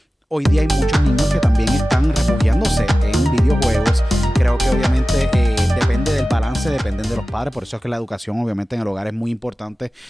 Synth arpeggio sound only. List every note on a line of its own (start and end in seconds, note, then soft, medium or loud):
0.45 0.49 G4 medium
0.58 0.64 G4 medium
0.70 0.76 G5 loud
0.82 0.88 A4 loud
1.06 1.13 D5 medium
1.18 1.28 D5 medium
1.31 1.34 D5 loud
1.43 1.52 G5 loud
1.55 1.64 G5 medium
1.67 1.73 G5 loud
1.79 1.86 D5 medium
1.92 1.95 G4 medium
2.04 2.10 D5 medium
2.16 2.25 D5 medium
2.28 2.32 D5 loud
2.40 2.47 D4 medium
2.53 2.62 G5 medium
2.65 2.71 G5 loud
2.77 2.83 D5 medium
2.89 2.93 A#4 medium
3.01 3.08 D#5 medium
3.13 3.17 F4 medium
3.26 3.32 A#5 medium
3.38 3.44 G4 loud
3.50 3.60 G5 medium
3.62 3.69 G5 loud
3.74 3.81 D5 medium
3.87 3.90 A#4 medium
3.99 4.05 D#5 medium
4.11 4.15 F4 medium
4.23 4.33 A#5 medium
4.35 4.39 G4 medium
4.48 4.54 G4 medium
4.60 4.66 G5 loud
4.72 4.78 A4 loud
4.84 4.88 D5 medium
4.97 5.03 D#5 medium
5.09 5.18 D#5 medium
5.21 5.25 D#5 loud
5.33 5.43 G5 loud
5.45 5.55 G5 medium
5.58 5.64 G5 loud
5.70 5.76 D5 medium
5.82 5.86 G4 medium
5.94 6.00 D#5 medium
6.07 6.16 D#5 medium
6.19 6.22 D#5 loud
6.31 6.37 D4 medium
6.43 6.52 G5 medium
6.55 6.61 G5 loud
6.68 6.74 D5 medium
6.80 6.83 A#4 medium
6.92 6.98 D#5 medium
7.04 7.08 F4 medium
7.16 7.22 A#5 medium
7.28 7.34 G4 loud
7.41 7.50 G5 medium
7.53 7.59 G4 medium
7.65 7.71 D4 medium
7.77 7.83 A4 medium
7.89 7.95 A#4 medium
8.01 8.08 G4 loud
8.14 8.20 G4 loud